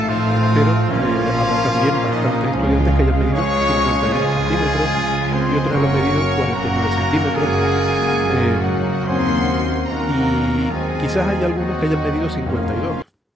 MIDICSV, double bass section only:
0, 0, Header, 1, 2, 480
1, 0, Start_track
1, 0, Tempo, 807537
1, 1495, Time_signature, 4, 2, 24, 8
1, 4367, Tempo, 842697
1, 6767, Tempo, 913242
1, 7535, End_track
2, 0, Start_track
2, 0, Title_t, "Double bass section"
2, 0, Program_c, 0, 48
2, 50, Note_on_c, 0, 33, 89
2, 477, Note_off_c, 0, 33, 0
2, 534, Note_on_c, 0, 34, 98
2, 954, Note_off_c, 0, 34, 0
2, 1017, Note_on_c, 0, 34, 102
2, 1441, Note_off_c, 0, 34, 0
2, 1496, Note_on_c, 0, 37, 119
2, 1924, Note_off_c, 0, 37, 0
2, 1988, Note_on_c, 0, 37, 94
2, 2402, Note_off_c, 0, 37, 0
2, 2462, Note_on_c, 0, 37, 105
2, 2871, Note_off_c, 0, 37, 0
2, 2933, Note_on_c, 0, 37, 107
2, 3347, Note_off_c, 0, 37, 0
2, 3403, Note_on_c, 0, 30, 106
2, 3830, Note_off_c, 0, 30, 0
2, 3887, Note_on_c, 0, 30, 90
2, 4311, Note_off_c, 0, 30, 0
2, 4370, Note_on_c, 0, 30, 90
2, 4787, Note_off_c, 0, 30, 0
2, 4849, Note_on_c, 0, 30, 94
2, 5286, Note_off_c, 0, 30, 0
2, 5353, Note_on_c, 0, 39, 102
2, 5767, Note_off_c, 0, 39, 0
2, 5822, Note_on_c, 0, 39, 74
2, 6230, Note_off_c, 0, 39, 0
2, 6290, Note_on_c, 0, 39, 78
2, 6713, Note_off_c, 0, 39, 0
2, 6772, Note_on_c, 0, 39, 70
2, 7187, Note_off_c, 0, 39, 0
2, 7247, Note_on_c, 0, 29, 74
2, 7535, Note_off_c, 0, 29, 0
2, 7535, End_track
0, 0, End_of_file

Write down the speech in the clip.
Pero eh, habrá también bastantes estudiantes que hayan medido 51 centímetros y otros habrán medido 49 centímetros. Em, y quizás hay algunos que hayan medido 52,